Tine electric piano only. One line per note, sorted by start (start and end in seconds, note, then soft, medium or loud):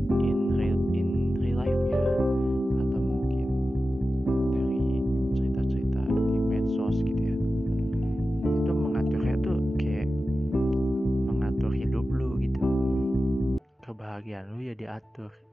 0.09 2.14 G#3 medium
0.09 2.14 C4 medium
0.09 2.15 F4 medium
0.09 1.64 G4 medium
1.66 1.91 G4 soft
1.66 1.91 C5 medium
1.93 2.05 G#4 medium
1.93 2.05 D5 medium
2.06 2.19 G4 medium
2.06 2.30 C5 medium
2.18 4.23 G3 medium
2.18 4.23 C4 medium
2.18 4.24 E4 medium
2.18 4.24 G4 medium
4.26 6.05 G3 medium
4.26 6.06 C4 medium
4.26 6.06 E4 medium
4.26 6.07 G4 medium
6.08 8.14 A3 medium
6.08 8.14 C4 medium
6.08 8.14 E4 medium
6.08 6.16 G#4 medium
6.17 8.18 A4 medium
8.43 10.49 A3 medium
8.43 10.49 D4 medium
8.43 10.49 F4 medium
8.43 10.50 A4 medium
10.52 12.57 G3 medium
10.52 12.58 C4 medium
10.52 12.58 E4 medium
10.52 12.59 G4 medium
12.61 13.58 G3 medium
12.61 13.58 C4 medium
12.61 13.58 E4 medium
12.61 13.58 G4 medium